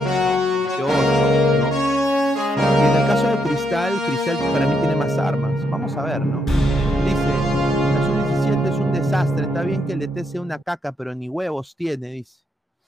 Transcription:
Already playing: C#3
0.05 F#3 F#4
0.66 F#3 F#4
0.87 C#2 F#3 A#3 C#4 A#4
1.70 C#4 C#5
2.35 G#3 G#4
2.56 C#2 C#3 G3 A#3 D#4 A#4
3.44 A#3 A#4
4.38 C#2 C#3 F3 C#4
4.48 C#3
4.57 C#3
4.66 C#3
4.75 C#3
4.85 C#3
4.94 C#3
5.04 C#3
5.13 C#3
5.23 C#3
5.32 C#3
5.42 C#3
5.52 C#3
5.61 C#3
5.72 C#3
5.82 C#3
5.93 C#3
6.03 C#3
6.14 C#3
6.24 C#3
6.34 C#3
6.47 C#2 C#3 F3 C#4 F4, concert bass drum, crash
6.55 C#3
6.62 C#3
6.69 C#3
6.78 C#3
6.85 C#3
6.93 C#3
7.00 C#3
7.07 C#3
7.15 C#3
7.22 C#3
7.31 C#3
7.39 C#3
7.46 C#3
7.54 C#3
7.61 C#3
7.68 C#3
7.76 C#3
7.83 C#3
7.91 C#3
7.99 C#3
8.06 C#3
8.13 C#3
8.20 C#3
8.28 C#3
8.35 C#3
8.42 C#3
8.49 C#3
8.56 C#3
8.63 C#3
8.71 C#3
8.78 C#3
8.86 C#3
8.93 C#3
9.00 C#3
9.07 C#3
9.14 C#3
9.22 C#3
9.29 C#3
9.36 C#3
9.43 C#3
9.51 C#3
9.57 C#3
9.65 C#3
9.72 C#3

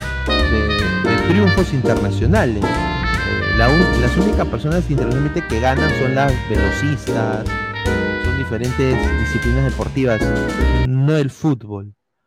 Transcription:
0.00 C2 B4
0.26 A3 D4 D#4 F#4 C5 D#5, ride
0.39 D2 D5, ride
0.68 D#5
0.78 F#2 C5, hi-hat pedal, ride
1.04 G3 A#3 D4 F4 A4 A#4, ride
1.18 G2 A#4, ride
1.46 D5
1.57 G#2, hi-hat pedal, ride
1.84 G3 A#3 D4 F4 A#4, snare
1.96 G2, ride
2.23 kick
2.35 F2, hi-hat pedal, ride
2.48 D2
2.61 A#1 F3 C4 D4 E4 A4, snare, ride
2.74 D2 F4, ride
2.89 C2
3.02 A1 A4
3.13 F2, hi-hat pedal, ride
3.18 C5
3.42 D5
3.53 A#1
3.67 snare
3.79 G#3 C4 D4 F4 A#4, snare
3.92 C2, snare, hi-hat pedal
4.06 snare
4.17 G3 D4 D#4 F4 A#4, muted upright bass stroke, snare
4.32 D#2, kick, crash
4.71 A#1, hi-hat pedal, ride
4.96 G3 D4 D#4 F4 A#4, ride
5.11 D2 D#4, ride
5.36 G4, muted upright bass stroke
5.50 D#2 A#4, hi-hat pedal, ride
5.76 G#3 C4 C#4 F4 A#4 D5, snare, ride
5.88 A#2 C#5, ride
6.17 C5
6.28 G#2 A#4, hi-hat pedal, ride
6.53 G3 B3 C#4 D#4 G4 A#4, kick, crash
6.68 G2
6.94 muted upright bass stroke
7.07 A#2 G3 B3 C#4 D#4 A#4, hi-hat pedal, ride
7.33 muted upright bass stroke, ride
7.45 G#2 A4, ride
7.73 A#4
7.85 F#2 G#3 B3 D#4 F#4 A#4 B4, hi-hat pedal, ride
8.11 muted upright bass stroke
8.23 F2, ride
8.62 D#2, hi-hat pedal, ride
8.67 A4
8.90 G#3 C4 D4 F4 G#4 A#4, ride
9.02 D2, ride
9.07 C5
9.17 snare
9.30 snare
9.42 C2, hi-hat pedal, ride
9.69 snare, ride
9.80 C#2, ride
10.10 C#5
10.20 A#1 G#3 C#4 D#4 F4 B4, hi-hat pedal
10.24 B4
10.34 snare
10.47 A4, muted upright bass stroke, snare
10.58 C2 G3 C4 D4 D#4 A#4, kick, crash
10.73 snare

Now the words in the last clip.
de, triunfos internacionales. Eh, las únicas personas internacionalmente que ganan son las velocistas, son diferentes disciplinas deportivas, no el fútbol.